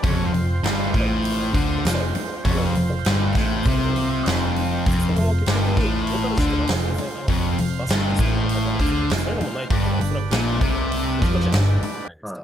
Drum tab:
HH |oooooooo|oooooooo|oooooooo|oooooooo|
SD |--o---o-|--oo--o-|--oo--o-|--o---o-|
BD |o--o-o--|o--oo---|o--o-o--|o--o-o--|

HH |oooooooo|
SD |--o---o-|
BD |o--o-o--|